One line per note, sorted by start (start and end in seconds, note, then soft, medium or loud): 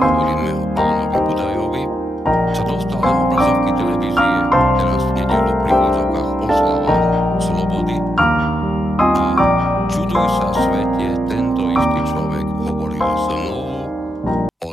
0.02 2.24 D#2 soft
0.02 0.74 C5 medium
0.02 0.74 F5 medium
0.02 0.74 G#5 medium
0.02 0.78 C6 medium
0.41 1.01 G3 soft
0.78 1.38 A#3 soft
0.78 1.13 A#4 soft
0.78 1.13 D#5 medium
0.78 1.11 G5 soft
0.78 1.15 A#5 medium
1.13 1.75 D#4 soft
1.13 1.49 G4 soft
1.13 1.50 C5 soft
1.13 1.50 D#5 soft
1.13 1.51 G5 medium
1.53 2.13 F4 soft
1.90 2.28 D#4 soft
2.26 4.51 A#1 soft
2.26 3.00 A#4 medium
2.26 3.00 D#5 medium
2.26 3.00 G5 medium
2.26 3.04 A#5 medium
2.66 3.28 G3 soft
3.03 3.66 C4 soft
3.03 3.40 C5 medium
3.03 3.40 F5 medium
3.03 3.40 G#5 medium
3.03 3.42 C6 medium
3.38 4.02 D4 soft
3.38 4.13 D5 medium
3.38 4.12 G5 medium
3.38 4.13 A#5 medium
3.38 4.15 D6 medium
3.81 4.41 F4 soft
4.17 4.56 D4 soft
4.17 4.51 F5 medium
4.17 4.53 A#5 medium
4.17 4.53 D6 medium
4.17 4.55 F6 medium
4.52 6.85 C2 soft
4.52 5.27 C5 medium
4.52 5.27 F5 medium
4.52 5.27 A5 medium
4.52 5.31 C6 medium
4.92 5.56 G3 soft
5.30 5.96 A3 soft
5.30 5.69 A#4 medium
5.30 5.69 E5 medium
5.30 5.68 G5 medium
5.30 5.71 A#5 medium
5.70 6.34 D4 soft
5.70 6.45 G4 medium
5.70 6.46 C5 medium
5.70 6.45 E5 medium
5.70 6.49 G5 medium
6.09 6.72 E4 soft
6.49 6.89 D4 soft
6.49 6.86 A4 medium
6.49 6.86 D5 medium
6.49 6.86 F5 medium
6.49 6.89 A5 medium
6.87 8.13 A#1 soft
6.87 8.13 A#4 medium
6.87 8.13 D#5 medium
6.87 8.13 G5 medium
6.87 8.16 A#5 medium
7.31 8.01 G3 soft
7.76 8.14 D4 soft
7.76 8.14 F4 soft
8.18 9.36 D#2 soft
8.18 8.96 F5 medium
8.18 8.96 A#5 medium
8.18 8.95 D6 medium
8.18 8.99 F6 medium
8.62 9.24 G3 soft
8.99 9.35 C4 soft
8.99 9.35 F4 soft
8.99 9.36 D#5 medium
8.99 9.36 G#5 medium
8.99 9.36 C6 medium
8.99 9.38 D#6 medium
9.38 11.73 A#1 medium
9.38 10.13 D5 medium
9.38 10.13 G5 medium
9.38 10.13 A#5 medium
9.38 10.16 D6 medium
9.77 10.40 G3 soft
10.15 10.80 A#3 soft
10.15 10.54 C5 soft
10.15 10.54 F5 soft
10.15 10.53 G#5 medium
10.15 10.56 C6 medium
10.55 11.21 C4 soft
10.55 11.32 A#4 soft
10.55 11.32 D#5 medium
10.55 11.33 G5 medium
10.55 11.36 A#5 medium
10.99 11.62 F4 soft
11.38 11.77 C4 soft
11.76 14.24 D#2 soft
11.76 12.95 D5 medium
11.76 12.95 G5 medium
11.76 12.96 A#5 soft
11.76 12.99 D6 medium
12.18 12.83 G3 soft
12.59 13.25 A#3 soft
13.00 13.68 D#4 soft
13.00 14.25 C5 soft
13.00 14.24 F5 soft
13.00 14.24 G#5 soft
13.00 14.28 C6 medium
13.44 14.11 G4 soft
13.85 14.28 D#4 soft
14.23 14.49 A#1 soft
14.23 14.49 G3 soft
14.23 14.49 A#3 soft
14.23 14.49 D4 soft
14.23 14.49 F4 soft
14.23 14.49 D#5 soft
14.23 14.49 A#5 soft
14.27 14.49 A#4 soft
14.27 14.49 G5 soft